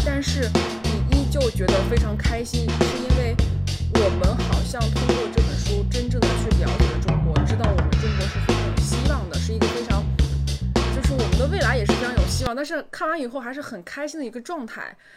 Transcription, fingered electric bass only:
0.00 0.16 C#2 medium
0.27 0.61 E2 medium
0.84 0.95 D#2 medium
0.99 1.10 C2 medium
1.12 1.46 C#2 loud
1.55 1.66 B1 medium
1.68 1.97 B1 medium
1.97 2.19 C#2 medium
2.40 muted fingered electric bass stroke soft
2.54 2.88 D#2 medium
3.10 3.22 C#2 medium
3.23 3.35 F1 loud
3.39 3.73 F#1 loud
3.80 3.92 E1 medium
3.95 4.18 E1 medium
4.24 4.69 A#1 medium
4.80 5.14 C#2 medium
5.37 5.49 B1 medium
5.52 5.63 A#1 medium
5.66 6.00 B1 loud
6.08 6.19 A1 medium
6.22 6.45 A1 loud
6.51 6.73 B1 medium
6.80 6.91 C#2 medium
6.93 7.04 B1 medium
7.06 7.18 A1 medium
7.21 7.33 B1 medium
7.35 7.47 C#2 loud
7.64 7.87 C2 loud
7.92 8.26 C#2 loud
8.35 8.46 G#1 medium
8.49 8.72 G#1 medium
8.77 9.23 C#2 medium
9.34 9.68 E2 medium
9.90 10.02 D#2 loud
10.05 10.17 C2 medium
10.19 10.53 C#2 loud
10.61 10.73 B1 medium
10.76 10.99 B1 medium
11.04 11.27 C#2 medium
11.33 11.55 D#2 medium
11.61 11.95 C#2 medium
12.17 12.29 B1 medium
12.32 12.43 F1 medium

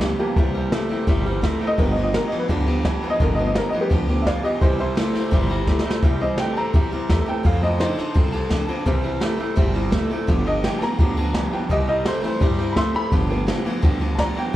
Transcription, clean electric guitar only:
0.02 0.18 G2 medium
0.02 0.18 E3 medium
0.19 0.35 G2 medium
0.19 0.36 E3 medium
0.37 0.53 C3 medium
0.37 0.53 G3 medium
0.54 0.70 C3 medium
0.54 0.70 G3 medium
0.73 0.88 C3 medium
0.73 0.89 A3 loud
0.90 1.06 C3 medium
0.90 1.06 A3 medium
1.08 1.24 C3 medium
1.08 1.24 G3 medium
1.26 1.42 C3 medium
1.26 1.42 G3 medium
1.43 1.59 C3 medium
1.43 1.60 A3 medium
1.61 1.77 C3 medium
1.61 1.77 A3 medium
1.78 1.94 G2 medium
1.78 1.95 D3 medium
1.96 2.12 G2 medium
1.96 2.12 D3 medium
2.14 2.30 G2 medium
2.14 2.30 E3 medium
2.31 2.47 G2 medium
2.31 2.48 E3 loud
2.50 2.65 G2 medium
2.50 2.66 D3 medium
2.67 2.83 G2 medium
2.67 2.83 D3 medium
2.85 3.01 G2 medium
2.85 3.01 E3 medium
3.02 3.18 G2 medium
3.02 3.19 E3 medium
3.20 3.36 G2 medium
3.20 3.36 D3 loud
3.38 3.54 G2 medium
3.38 3.54 D3 medium
3.56 3.72 G2 loud
3.56 3.72 E3 medium
3.74 3.90 G2 medium
3.74 3.90 E3 medium
3.92 4.07 G2 medium
3.92 4.08 D3 medium
4.09 4.25 G2 medium
4.09 4.25 D3 medium
4.27 4.43 G2 medium
4.27 4.43 E3 medium
4.44 4.60 G2 medium
4.44 4.60 E3 loud
4.62 4.78 C3 medium
4.62 4.78 G3 loud
4.81 4.96 C3 medium
4.81 4.96 G3 medium
4.98 5.13 C3 medium
4.98 5.14 A3 loud
5.15 5.31 C3 medium
5.15 5.31 A3 medium
5.33 5.49 C3 medium
5.33 5.49 G3 medium
5.51 5.66 C3 medium
5.51 5.66 G3 medium
5.68 5.84 C3 medium
5.68 5.84 A3 medium
5.86 6.01 C3 medium
5.86 6.02 A3 medium
6.03 6.19 C3 medium
6.03 6.19 G3 medium
6.22 6.37 C3 medium
6.22 6.38 G3 medium
6.40 6.55 C3 medium
6.40 6.55 A3 loud
6.57 6.73 C3 medium
6.57 6.73 A3 medium
6.75 6.91 C3 medium
6.75 6.91 G3 medium
6.92 7.08 C3 medium
6.92 7.08 G3 medium
7.10 7.25 C3 medium
7.10 7.26 A3 loud
7.28 7.43 C3 medium
7.28 7.44 A3 medium
7.45 7.61 F2 medium
7.45 7.61 C3 medium
7.64 7.79 F2 medium
7.64 7.79 C3 medium
7.80 7.96 F2 loud
7.80 7.96 D3 loud
7.99 8.14 F2 medium
7.99 8.14 D3 medium
8.16 8.32 F2 medium
8.16 8.32 C3 loud
8.34 8.50 F2 medium
8.34 8.50 C3 medium
8.52 8.67 F2 medium
8.52 8.68 D3 medium
8.69 8.85 F2 medium
8.69 8.85 D3 loud
8.86 9.02 C3 medium
8.86 9.03 G3 medium
9.04 9.20 C3 medium
9.04 9.21 G3 medium
9.22 9.38 C3 medium
9.22 9.38 A3 loud
9.40 9.56 C3 medium
9.40 9.56 A3 medium
9.57 9.73 C3 medium
9.57 9.74 G3 medium
9.76 9.92 C3 medium
9.76 9.92 G3 medium
9.94 10.10 C3 medium
9.94 10.10 A3 loud
10.12 10.27 C3 medium
10.12 10.28 A3 medium
10.30 10.45 G2 medium
10.30 10.45 D3 medium
10.47 10.63 G2 medium
10.47 10.63 D3 medium
10.65 10.80 G2 medium
10.65 10.81 E3 loud
10.82 10.98 G2 medium
10.82 10.98 E3 medium
11.00 11.16 G2 medium
11.00 11.16 D3 medium
11.18 11.34 G2 medium
11.18 11.34 D3 medium
11.36 11.51 G2 medium
11.36 11.51 E3 medium
11.53 11.69 G2 medium
11.53 11.69 E3 loud
11.70 11.86 C3 medium
11.70 11.87 G3 loud
11.88 12.04 C3 medium
11.88 12.04 G3 medium
12.06 12.22 C3 loud
12.06 12.22 A3 loud
12.23 12.39 C3 medium
12.23 12.40 A3 medium
12.41 12.57 C3 medium
12.41 12.58 G3 medium
12.59 12.75 C3 medium
12.59 12.75 G3 medium
12.77 12.93 C3 medium
12.77 12.93 A3 medium
12.95 13.11 C3 medium
12.95 13.11 A3 medium
13.12 13.28 G2 medium
13.12 13.29 D3 loud
13.30 13.46 G2 medium
13.30 13.46 D3 loud
13.47 13.64 G2 loud
13.47 13.64 E3 loud
13.65 13.81 G2 medium
13.65 13.82 E3 medium
13.84 13.99 G2 medium
13.84 14.00 D3 medium
14.00 14.17 G2 medium
14.00 14.17 D3 medium
14.18 14.35 G2 medium
14.18 14.35 E3 medium
14.37 14.53 G2 medium
14.37 14.53 E3 medium

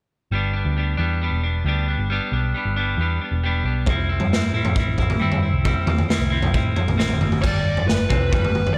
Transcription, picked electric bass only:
0.31 0.62 G1 medium
0.65 0.95 D2 medium
0.99 1.29 E2 medium
1.31 1.62 E1 medium
1.65 1.95 D2 medium
1.98 2.19 G1 medium
2.32 2.52 B1 medium
2.65 2.95 G1 medium
2.97 3.18 E2 medium
3.31 3.62 E1 medium
3.64 3.87 B1 medium
3.87 4.17 C2 medium
4.21 4.51 G2 medium
4.53 4.84 A2 medium
4.87 5.17 A1 medium
5.20 5.51 G2 medium
5.53 5.73 C2 medium
5.86 6.07 E2 medium
6.19 6.50 C2 medium
6.54 6.74 A2 medium
6.86 6.96 A1 medium
6.97 7.18 A1 medium
7.19 7.40 G1 medium
7.43 7.64 G1 medium
7.65 7.86 G1 medium
7.87 8.08 G1 medium
8.10 8.30 C2 medium
8.32 8.77 G1 medium

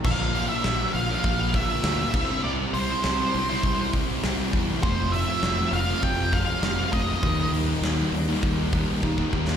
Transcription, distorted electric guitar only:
0.04 0.64 A#2 loud
0.04 0.33 D3 medium
0.04 0.34 F3 loud
0.04 0.35 A#3 loud
0.04 0.37 F4 loud
0.35 0.65 D3 medium
0.35 0.52 F3 medium
0.35 0.51 A#3 medium
0.35 0.49 F4 loud
0.50 0.65 F3 medium
0.50 0.66 A#3 medium
0.50 0.67 F4 medium
0.65 1.10 A#2 loud
0.65 0.94 D3 loud
0.65 0.82 F3 loud
0.65 0.81 A#3 loud
0.65 0.79 F4 loud
0.80 0.95 F3 medium
0.80 0.95 A#3 medium
0.80 0.95 F4 medium
0.95 muted distorted electric guitar stroke soft
1.09 1.55 F3 medium
1.09 1.56 A#3 medium
1.09 1.57 F4 medium
1.55 1.84 D3 medium
1.55 1.86 F3 medium
1.55 1.86 A#3 medium
1.55 1.87 F4 medium
1.85 2.13 A#2 medium
1.85 2.13 D3 loud
1.85 2.01 F3 medium
1.85 1.99 A#3 loud
1.85 1.98 F4 loud
1.99 2.14 F3 medium
1.99 2.13 A#3 medium
1.99 2.12 F4 medium
2.15 2.44 C3 medium
2.15 2.33 G3 loud
2.15 2.31 C4 loud
2.15 2.28 E4 loud
2.30 2.46 G3 medium
2.30 2.47 C4 medium
2.30 2.47 E4 medium
2.45 2.73 C3 loud
2.45 2.76 G3 loud
2.45 2.77 C4 loud
2.45 2.77 E4 loud
2.75 3.03 C3 medium
2.75 2.92 G3 medium
2.75 2.90 C4 medium
2.75 2.88 E4 loud
2.89 3.05 G3 medium
2.89 3.06 C4 medium
2.89 3.07 E4 medium
3.04 3.34 C3 loud
3.04 3.22 G3 loud
3.04 3.21 C4 loud
3.04 3.18 E4 loud
3.20 3.36 G3 medium
3.20 3.36 C4 medium
3.20 3.35 E4 medium
3.36 muted distorted electric guitar stroke soft
3.49 3.95 G3 medium
3.49 3.95 C4 medium
3.49 3.96 E4 medium
3.94 4.22 C3 medium
3.94 4.24 G3 medium
3.94 4.24 C4 medium
3.94 4.25 E4 loud
4.23 4.51 C3 medium
4.23 4.41 G3 loud
4.23 4.39 C4 loud
4.23 4.37 E4 loud
4.39 4.53 G3 medium
4.39 4.54 C4 medium
4.39 4.54 E4 medium
4.53 4.81 C3 medium
4.53 4.71 G3 medium
4.53 4.69 C4 medium
4.53 4.67 E4 medium
4.69 4.84 G3 medium
4.69 4.82 C4 medium
4.69 4.81 E4 medium
4.83 5.12 F3 loud
4.83 5.13 A3 loud
4.83 5.14 C4 loud
4.83 5.16 F4 loud
5.13 5.43 F3 medium
5.13 5.31 A3 medium
5.13 5.29 C4 medium
5.13 5.28 F4 medium
5.29 5.43 A3 medium
5.29 5.44 C4 medium
5.29 5.46 F4 medium
5.43 5.73 F3 loud
5.43 5.61 A3 loud
5.43 5.59 C4 loud
5.43 5.58 F4 loud
5.59 5.73 A3 medium
5.59 5.73 C4 medium
5.59 5.74 F4 medium
5.74 muted distorted electric guitar stroke medium
5.87 6.32 A3 medium
5.87 6.33 C4 medium
5.87 6.34 F4 medium
6.32 6.62 F3 medium
6.32 6.62 A3 medium
6.32 6.62 C4 medium
6.32 6.65 F4 medium
6.62 6.91 F3 medium
6.62 6.79 A3 loud
6.62 6.78 C4 loud
6.62 6.77 F4 loud
6.77 6.92 A3 medium
6.77 6.93 C4 medium
6.77 6.94 F4 medium
6.92 7.21 F3 medium
6.92 7.09 A3 medium
6.92 7.07 C4 medium
6.92 7.06 F4 loud
7.07 7.22 A3 medium
7.07 7.21 C4 medium
7.07 7.24 F4 medium
7.21 7.50 D#3 medium
7.21 7.51 G3 loud
7.21 7.53 A#3 loud
7.21 7.54 D#4 loud
7.51 7.81 D#3 medium
7.51 7.68 G3 medium
7.51 7.68 A#3 medium
7.51 7.66 D#4 medium
7.67 7.82 G3 medium
7.67 7.84 A#3 medium
7.67 7.84 D#4 medium
7.82 8.13 D#3 loud
7.82 8.00 G3 medium
7.82 7.98 A#3 loud
7.82 7.96 D#4 loud
7.98 8.13 G3 medium
7.98 8.14 A#3 medium
7.98 8.13 D#4 medium
8.14 muted distorted electric guitar stroke soft
8.28 8.73 G3 medium
8.28 8.74 A#3 medium
8.28 8.75 D#4 medium
8.73 9.02 D#3 medium
8.73 9.03 G3 medium
8.73 9.04 A#3 medium
8.73 9.04 D#4 medium
9.03 9.32 D#3 medium
9.03 9.20 G3 loud
9.03 9.19 A#3 loud
9.03 9.17 D#4 loud
9.18 9.33 G3 medium
9.18 9.34 A#3 medium
9.18 9.35 D#4 medium
9.33 9.57 D#3 medium
9.33 9.50 G3 medium
9.33 9.49 A#3 medium
9.33 9.47 D#4 medium
9.48 9.57 G3 medium
9.48 9.57 A#3 medium
9.48 9.57 D#4 medium

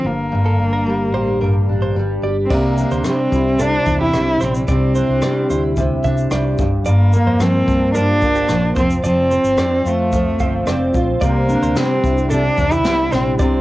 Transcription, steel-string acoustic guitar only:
0.00 2.50 D3 medium
0.00 0.10 F3 medium
0.00 0.10 E4 soft
0.00 0.10 A4 medium
0.05 0.31 G2 medium
0.32 1.40 G2 medium
0.59 1.69 D4 medium
0.86 1.96 G3 medium
1.14 2.23 G4 medium
1.41 2.56 G2 medium
1.69 2.79 D4 soft
1.96 3.05 G3 medium
2.24 5.74 G4 soft
2.50 3.59 C3 medium
2.79 3.87 D4 medium
3.05 4.14 G3 medium
3.33 4.40 E4 medium
3.60 4.68 C3 medium
3.87 4.96 D4 soft
4.14 5.23 G3 medium
4.41 5.49 E4 soft
4.69 5.76 C3 medium
4.96 6.05 D4 medium
5.24 6.32 G3 medium
5.50 6.64 E4 medium
5.78 6.65 C3 medium
6.05 7.13 D4 medium
6.32 7.40 G3 medium
6.59 6.84 G2 medium
6.86 7.93 G2 medium
7.13 8.22 A#3 medium
7.40 8.49 F3 medium
7.67 8.82 D4 medium
7.95 8.82 G2 medium
8.23 8.82 A#3 medium
8.50 8.77 F3 medium
8.77 9.03 F3 medium
9.04 10.12 F3 medium
9.32 9.58 C4 medium
9.58 10.40 C4 medium
9.85 10.93 F4 medium
10.13 11.27 F3 medium
10.40 10.67 C4 medium
10.67 11.49 C4 medium
10.95 11.27 F4 soft
11.22 12.29 C3 medium
11.49 12.58 D4 medium
11.77 12.85 G3 medium
12.04 13.12 E4 medium
12.31 13.38 C3 medium
12.59 13.61 D4 medium
12.85 13.61 G3 medium
13.13 13.61 E4 medium
13.39 13.61 C3 medium

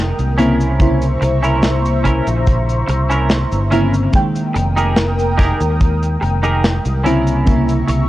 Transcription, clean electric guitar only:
0.38 1.06 C#4 medium
0.38 1.06 E4 medium
0.38 1.07 A#4 loud
1.21 muted clean electric guitar stroke medium
1.43 1.63 C#4 medium
1.43 1.64 E4 medium
1.43 1.64 A#4 medium
2.04 2.27 C#4 medium
2.04 2.27 E4 medium
2.04 2.28 A#4 medium
2.88 muted clean electric guitar stroke medium
3.10 3.30 C#4 medium
3.10 3.30 E4 medium
3.10 3.31 A#4 medium
3.71 3.94 C#4 medium
3.71 3.94 E4 medium
3.71 3.94 A#4 medium
4.54 muted clean electric guitar stroke medium
4.76 4.96 D#4 medium
4.76 4.97 G4 medium
4.76 4.97 G#4 medium
4.76 4.97 A#4 medium
5.38 5.60 D#4 medium
5.38 5.60 G4 medium
5.38 5.61 G#4 medium
5.38 5.61 A#4 medium
6.21 muted clean electric guitar stroke medium
6.43 6.63 D#4 medium
6.43 6.63 G4 medium
6.43 6.64 G#4 medium
6.43 6.64 A#4 medium
7.04 7.72 C#4 medium
7.04 7.73 E4 medium
7.04 7.73 A#4 loud
7.88 muted clean electric guitar stroke medium

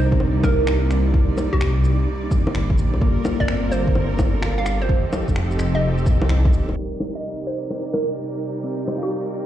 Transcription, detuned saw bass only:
0.00 0.19 C2 loud
0.20 1.13 C2 medium
1.14 1.28 C2 loud
1.53 2.07 C2 loud
2.55 2.80 G1 medium
2.78 3.00 A#1 medium
3.02 3.16 G1 loud
3.40 3.94 G1 loud
3.95 4.88 G1 medium
4.89 5.03 F1 loud
5.28 6.08 F1 loud
6.06 6.55 C2 loud
6.53 6.75 D#1 medium

